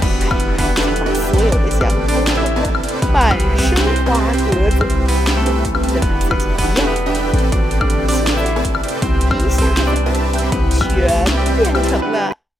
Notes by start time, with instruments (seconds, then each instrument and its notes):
0.01 808-style bass E1, grand piano E3 G3 B3 D4 F#4, clean electric guitar B3 B4, supersaw synth D4 G4 B4 E5 F#5, kick, closed hi-hat, crash
0.21 closed hi-hat
0.29 grand piano E3 G3 B3 D4 F#4, clean electric guitar B3 B4, supersaw synth D4 G4 B4 E5 F#5, kick, high woodblock
0.40 closed hi-hat
0.58 clean electric guitar B3 B4, supersaw synth D4 G4 B4 E5 F#5, kick, open hi-hat
0.75 grand piano E3 G3 B3 D4 A4, snare, closed hi-hat
0.87 clean electric guitar B3 B4
0.96 closed hi-hat
1.06 supersaw synth D4 G4 B4 E5 G5
1.15 closed hi-hat
1.33 808-style bass A1, supersaw synth C4 A4 B4 D5 G5, closed hi-hat
1.38 closed hi-hat
1.51 grand piano D3 A3 B3 C4 F#4, supersaw synth C4 A4 B4 D5 G5, clean electric guitar D4 D5, kick, closed hi-hat
1.71 closed hi-hat
1.79 grand piano D3 A3 C4 B4, supersaw synth C4 A4 B4 D5 G5, clean electric guitar D4 D5, kick, high woodblock
1.83 grand piano G4
1.90 closed hi-hat
2.08 supersaw synth C4 A4 B4 D5 G5, clean electric guitar D4 D5, open hi-hat
2.27 snare, closed hi-hat
2.37 clean electric guitar E4 E5
2.46 closed hi-hat
2.56 supersaw synth C4 A4 B4 D5 A5
2.65 kick, closed hi-hat
2.75 high woodblock
2.84 supersaw synth C4 A4 B4 D5 G5, closed hi-hat
2.89 closed hi-hat
3.01 808-style bass C2, grand piano E3 G3 B3 C4 G4, clean electric guitar B3 B4, supersaw synth C4 G4 B4 E5 G5, kick, closed hi-hat
3.21 closed hi-hat
3.29 grand piano E3 G3 B3 C4 G4, clean electric guitar B3 B4, supersaw synth C4 G4 B4 E5 G5, kick, high woodblock
3.40 closed hi-hat
3.58 clean electric guitar B3 B4, supersaw synth C4 G4 B4 E5 G5, kick, open hi-hat
3.75 grand piano E3 G3 C4 C5, snare, closed hi-hat
3.87 clean electric guitar C4 C5
3.96 closed hi-hat
4.06 supersaw synth C4 G4 B4 E5 A5
4.15 closed hi-hat
4.33 supersaw synth C4 G4 B4 E5 G5, closed hi-hat
4.38 closed hi-hat
4.51 808-style bass C2, grand piano E3 G3 B3 C4 E4, clean electric guitar C4 C5, supersaw synth C4 G4 B4 E5 G5, kick, closed hi-hat
4.71 closed hi-hat
4.79 grand piano E3 G3 C4 G4 B4, clean electric guitar C4 C5, supersaw synth C4 G4 B4 E5 G5, kick, high woodblock
4.90 closed hi-hat
5.08 clean electric guitar B3 B4, supersaw synth C4 G4 B4 E5 G5, open hi-hat
5.27 snare, closed hi-hat
5.37 clean electric guitar A3 A4
5.45 grand piano E3 G3 B3 C4 B4, supersaw synth C4 G4 B4 E5 G5, closed hi-hat
5.65 kick, closed hi-hat
5.74 grand piano E3 G3 B3 C4 E4, supersaw synth C4 G4 B4 E5 G5, high woodblock
5.83 supersaw synth C4 G4 B4 E5 A5, closed hi-hat
5.89 closed hi-hat
6.01 808-style bass E1, grand piano E3 G3 B3 D4 F#4, clean electric guitar B3 B4, supersaw synth D4 G4 B4 E5 F#5, kick, closed hi-hat
6.21 closed hi-hat
6.29 grand piano E3 G3 B3 D4, clean electric guitar B3 B4, supersaw synth D4 G4 B4 E5 F#5, kick, high woodblock
6.33 grand piano F#4
6.40 closed hi-hat
6.58 clean electric guitar B3 B4, supersaw synth D4 G4 B4 E5 F#5, kick, open hi-hat
6.75 grand piano E3 G3 B3 D4 A4, snare, closed hi-hat
6.87 clean electric guitar B3 B4
6.96 closed hi-hat
7.06 supersaw synth D4 G4 B4 E5 G5
7.15 closed hi-hat
7.33 808-style bass A1, supersaw synth C4 A4 B4 D5 G5, closed hi-hat
7.39 closed hi-hat
7.51 grand piano D3 A3 B3 C4 F#4, supersaw synth C4 A4 B4 D5 G5, clean electric guitar D4 D5, kick, closed hi-hat
7.71 closed hi-hat
7.79 grand piano D3 A3 C4 G4 B4, supersaw synth C4 A4 B4 D5 G5, clean electric guitar D4 D5, kick, high woodblock
7.90 closed hi-hat
8.08 supersaw synth C4 A4 B4 D5 G5, clean electric guitar D4 D5, open hi-hat
8.27 snare, closed hi-hat
8.37 clean electric guitar E4 E5
8.46 closed hi-hat
8.56 supersaw synth C4 A4 B4 D5 A5
8.65 kick, closed hi-hat
8.75 high woodblock
8.83 supersaw synth C4 A4 B4 D5 G5, closed hi-hat
8.88 closed hi-hat
9.01 808-style bass C2, grand piano E3 G3 B3 C4 G4, clean electric guitar C4 C5, supersaw synth C4 G4 B4 E5 G5, kick, closed hi-hat
9.21 closed hi-hat
9.29 grand piano E3 G3 B3 C4 G4, clean electric guitar C4 C5, supersaw synth C4 G4 B4 E5 G5, kick, high woodblock
9.40 closed hi-hat
9.58 clean electric guitar C4 C5, supersaw synth C4 G4 B4 E5 G5, kick, open hi-hat
9.75 grand piano E3 G3 B3 C4, snare, closed hi-hat
9.79 grand piano B4
9.87 clean electric guitar D4 D5
9.96 closed hi-hat
10.06 supersaw synth C4 G4 B4 E5 A5
10.15 closed hi-hat
10.33 supersaw synth C4 G4 B4 E5 G5, closed hi-hat
10.38 closed hi-hat
10.51 808-style bass C2, grand piano E3 G3 B3 C4 E4, clean electric guitar B3 B4, supersaw synth C4 G4 B4 E5 G5, kick, closed hi-hat
10.71 closed hi-hat
10.79 grand piano E3 G3 C4 G4 B4, clean electric guitar B3 B4, supersaw synth C4 G4 B4 E5 G5, kick, high woodblock
10.90 closed hi-hat
11.08 clean electric guitar A3 A4, supersaw synth C4 G4 B4 E5 G5, kick, open hi-hat
11.27 snare, closed hi-hat
11.37 clean electric guitar G3 G4
11.45 grand piano E3 G3 B3 C4 B4, supersaw synth C4 G4 B4 E5 G5, closed hi-hat
11.65 closed hi-hat
11.74 grand piano E3 G3 B3 C4 E4, supersaw synth C4 G4 B4 E5 G5, high woodblock
11.83 supersaw synth C4 G4 B4 E5 A5, closed hi-hat
11.89 closed hi-hat
12.00 grand piano E3 G3 B3 D4 F#5, supersaw synth D4 G4 B4 E5 F#5, clean electric guitar B4